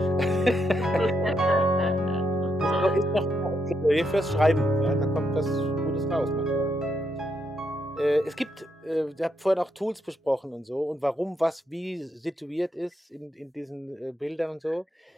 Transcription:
0.00 1.36 F#2 soft
0.00 0.82 C#3 soft
0.00 2.71 F#3 soft
0.00 1.37 C#5 soft
0.00 0.82 E5 medium
0.00 1.38 F#5 medium
0.00 0.82 G#5 soft
0.00 1.38 A#5 medium
0.00 1.37 C#6 medium
0.00 1.30 E6 medium
0.00 0.40 F#6 medium
0.29 1.96 G#3 soft
0.82 2.59 C#3 soft
0.82 4.05 B4 soft
0.82 4.73 E5 soft
0.82 2.61 G#5 soft
0.82 1.79 B5 medium
1.37 4.05 F#2 soft
1.37 5.28 C#5 soft
1.37 4.05 F#5 soft
1.37 5.28 C#6 medium
1.41 4.05 A#5 soft
1.98 3.29 G#3 soft
2.59 4.06 C#3 soft
2.59 4.06 D#5 soft
2.59 6.53 G#5 soft
2.59 4.05 D#6 medium
2.65 4.06 B5 soft
3.30 5.14 G#3 soft
4.00 7.91 C#2 soft
4.00 7.78 E6 soft
4.29 8.19 G#2 soft
4.57 8.47 C#3 soft
4.86 8.76 E3 soft
5.16 8.94 G#3 soft
5.46 9.24 C#4 soft
5.77 9.56 E4 soft
6.10 9.89 G#4 soft
6.46 10.24 C#5 soft
6.81 10.60 E5 soft
7.19 10.78 G#5 soft
7.58 10.78 C#6 soft
7.97 10.78 E6 soft
8.38 10.79 G#6 soft

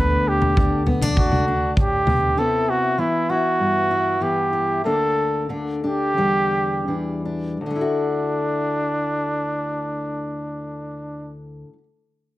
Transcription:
0.00 1.17 D2 medium
0.00 2.33 D2 medium
0.00 0.56 D3 soft
0.00 0.85 B3 soft
0.00 0.56 D4 medium
0.00 0.30 B4 medium
0.28 0.88 G4 medium
0.42 floor tom medium
0.57 2.37 D3 medium
0.57 0.86 D4 medium
0.57 kick medium
0.86 1.02 B3 medium
0.86 floor tom medium
1.02 1.47 D4 soft
1.02 floor tom medium
1.17 2.38 D2 medium
1.17 1.73 F#4 medium
1.17 kick medium
1.17 floor tom medium
1.32 mid tom medium
1.48 2.34 D4 medium
1.77 2.06 A2 soft
1.77 2.40 G4 medium
1.77 kick medium
2.07 2.37 B2 soft
2.07 floor tom medium
2.07 mid tom medium
2.37 2.98 C3 medium
2.37 2.97 B3 soft
2.37 3.28 E4 medium
2.37 2.71 A4 medium
2.70 3.01 F#4 medium
2.98 4.19 E3 soft
2.98 4.20 B3 soft
2.98 3.32 E4 medium
3.29 3.90 E4 medium
3.29 4.24 F#4 medium
3.59 4.80 G2 medium
3.91 4.52 E4 soft
4.20 4.80 E3 soft
4.20 4.81 B3 soft
4.20 4.85 G4 medium
4.53 4.81 E4 soft
4.85 6.17 D2 medium
4.85 6.14 A#3 soft
4.85 5.49 D4 soft
4.85 5.49 A4 medium
5.49 6.87 D3 soft
5.49 5.82 D4 soft
5.83 6.13 D4 soft
5.83 7.19 G4 medium
6.17 7.56 E2 medium
6.17 7.61 G3 soft
6.17 6.87 D4 soft
6.88 7.56 E3 soft
6.88 7.24 D4 soft
7.25 7.57 D4 soft
7.60 11.63 D2 soft
7.60 11.37 D4 medium
7.66 11.68 D3 soft
7.71 11.73 A3 soft
7.75 11.78 E4 soft
7.81 11.83 F#4 soft

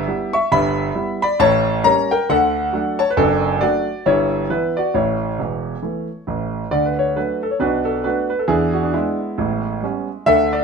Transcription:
0.00 0.30 G4 medium
0.00 0.33 E5 loud
0.07 0.32 G3 soft
0.07 0.32 B3 soft
0.07 0.32 E4 medium
0.33 0.50 E5 medium
0.33 0.51 C#6 loud
0.52 0.89 G1 medium
0.52 0.89 G2 medium
0.52 1.19 E5 medium
0.52 1.21 B5 loud
0.95 1.19 G3 medium
0.95 1.20 B3 soft
0.95 1.20 E4 medium
1.22 1.39 D5 medium
1.22 1.40 B5 loud
1.40 1.77 A1 medium
1.40 1.77 A2 loud
1.40 1.82 C#5 medium
1.40 1.84 A5 loud
1.84 2.09 G3 soft
1.84 2.09 A#3 soft
1.84 2.09 C#4 soft
1.84 2.09 C#5 medium
1.84 2.10 A#5 loud
2.11 2.28 A#4 medium
2.11 2.29 G5 loud
2.29 2.67 D2 medium
2.29 2.67 D3 medium
2.29 2.96 A4 medium
2.29 3.00 F#5 loud
2.73 2.97 F#3 medium
2.73 2.97 A3 medium
2.73 2.98 D4 medium
2.99 3.11 C#5 medium
2.99 3.11 A5 medium
3.10 3.16 B4 medium
3.17 3.55 F#1 medium
3.17 3.54 F#2 medium
3.17 3.59 D4 medium
3.17 3.61 A4 loud
3.61 3.86 F#3 soft
3.61 3.86 A3 soft
3.61 3.86 D4 medium
3.61 4.03 F#4 medium
3.61 4.05 D5 medium
4.06 4.43 G1 medium
4.06 4.43 G2 medium
4.06 4.47 E4 medium
4.06 4.50 C#5 medium
4.50 4.74 E3 soft
4.50 4.75 B3 soft
4.50 4.75 E4 medium
4.50 4.76 B4 medium
4.77 4.94 F#4 medium
4.77 4.94 D5 medium
4.94 5.30 A1 medium
4.94 5.30 A2 medium
4.94 5.81 E4 medium
4.94 6.27 C#5 medium
5.39 5.74 E1 medium
5.39 5.74 E2 medium
5.82 6.07 E3 soft
5.82 6.07 A3 soft
5.82 6.07 E4 soft
6.27 6.63 A1 medium
6.27 6.63 A2 medium
6.71 7.09 D2 medium
6.71 7.09 D3 medium
6.71 6.85 D5 medium
6.85 6.98 B4 medium
6.99 7.16 C#5 medium
7.16 7.41 F#3 soft
7.16 7.41 A3 soft
7.16 7.41 D4 soft
7.16 7.43 B4 medium
7.43 7.52 A4 medium
7.51 7.60 C#5 medium
7.60 7.98 B1 medium
7.60 7.98 B2 medium
7.60 7.85 D4 medium
7.60 7.85 F#4 medium
7.60 7.87 B4 medium
7.85 8.04 A4 medium
8.04 8.29 A3 soft
8.04 8.29 B3 soft
8.04 8.30 D4 medium
8.04 8.30 F#4 medium
8.04 8.28 B4 medium
8.30 8.39 B4 medium
8.39 8.49 A4 medium
8.48 8.86 E2 medium
8.48 8.86 E3 medium
8.48 8.74 D4 medium
8.48 8.74 E4 medium
8.48 8.75 G#4 medium
8.73 8.83 F#4 medium
8.83 8.92 D4 medium
8.94 10.23 G#3 medium
8.94 9.82 B3 medium
8.94 9.18 D4 soft
8.94 10.27 E4 medium
9.38 9.76 A1 medium
9.38 9.76 A2 medium
9.82 10.07 G3 soft
9.82 10.07 B3 soft
9.82 10.08 C#4 soft
10.26 10.64 D2 medium
10.26 10.64 D3 medium
10.26 10.52 A4 medium
10.26 10.53 E5 loud
10.53 10.64 D5 medium

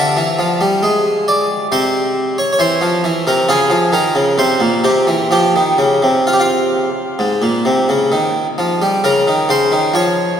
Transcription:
0.00 0.15 D3 medium
0.00 1.67 D4 soft
0.00 1.07 E5 medium
0.17 0.38 E3 medium
0.39 0.60 F3 medium
0.61 0.82 G3 medium
0.83 1.47 G#3 medium
1.28 1.65 D5 medium
1.72 2.35 C3 medium
1.72 2.38 C5 medium
2.38 2.51 C#5 medium
2.53 2.60 C#5 medium
2.59 2.80 E3 medium
2.59 3.26 C5 medium
2.81 3.03 F3 soft
3.04 3.25 E3 soft
3.27 3.48 C3 soft
3.27 3.49 A#4 medium
3.49 3.70 C#3 medium
3.49 4.34 F4 soft
3.49 3.94 G#4 medium
3.70 3.91 F3 medium
3.92 4.14 D#3 soft
3.92 4.38 A#4 medium
4.15 4.37 C#3 soft
4.38 4.60 C3 medium
4.38 4.85 C5 medium
4.60 4.83 A#2 medium
4.84 5.06 C3 soft
4.84 5.31 G4 medium
5.07 5.30 E3 soft
5.31 5.53 F3 medium
5.31 6.25 G4 medium
5.56 5.78 D#3 soft
5.78 6.00 C#3 medium
6.02 6.86 C3 soft
6.27 6.33 F4 soft
6.33 6.40 G4 soft
6.40 8.11 F4 soft
7.19 7.41 G#2 medium
7.42 7.64 A#2 soft
7.65 7.87 C3 soft
7.89 8.11 C#3 soft
8.12 8.45 D#3 soft
8.58 8.80 F3 soft
8.82 9.03 G3 soft
9.04 9.26 C#3 medium
9.04 9.50 A#4 medium
9.28 9.49 D#3 soft
9.49 9.71 C#3 medium
9.49 9.95 C5 medium
9.72 9.93 D#3 soft
9.94 10.39 F3 soft
9.94 10.39 C#5 medium

